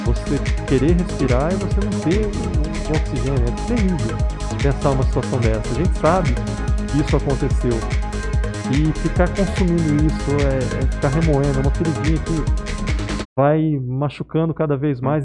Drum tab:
HH |xxoxxxoxxxoxxxox|xxoxxxoxxxoxxxox|xxoxxxoxxxoxxxox|xxoxxxoxxxoxxxox|
CP |----x-------x---|----x-----x-x---|----x-------x---|----x-----x-x---|
SD |---r--r---r---r-|-r---r---r--r---|r---r--r---r---r|--r---r---r--r--|
BD |o---o---o---o---|o---o---o---o---|o---o---o---o---|o---o---o---o---|

HH |xxoxxxoxxxoxxxox|xxoxxxoxxxoxxxox|xxoxxxoxxxoxxxox|xxoxxxoxxxoxxxox|
CP |----x-------x---|----x-----x-x---|----x-------x---|----x-----x-x---|
SD |---r--r---r---r-|-r---r---r--r---|r---r--r---r---r|--r---r---r-oooo|
BD |o---o---o---o---|o---o---o---o---|o---o---o---o---|o---o---o---o---|